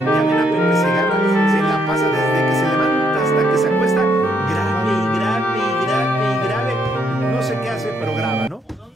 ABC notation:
X:1
M:4/4
L:1/16
Q:1/4=56
K:Gm
V:1 name="Violin"
E4 G8 A4 | B4 B c d e d c B e d2 g2 |]
V:2 name="Oboe"
G A B c B A G B A2 G2 ^F G A F | G12- G2 z2 |]
V:3 name="Pipe organ"
[B,G]8 [CE]4 [A,CD]4 | z8 [B,D]8 |]
V:4 name="Pipe organ" clef=bass
E,2 F,2 G,2 E,2 C,2 E,2 D,2 ^F,2 | G,,2 A,,2 B,,2 C,2 B,,2 C,2 B,,2 A,,2 |]
V:5 name="Cello" clef=bass
E,2 F,2 G,2 E,2 C,2 E,2 D,2 ^F,2 | G,,2 A,,2 B,,2 C,2 B,,2 C,2 B,,2 A,,2 |]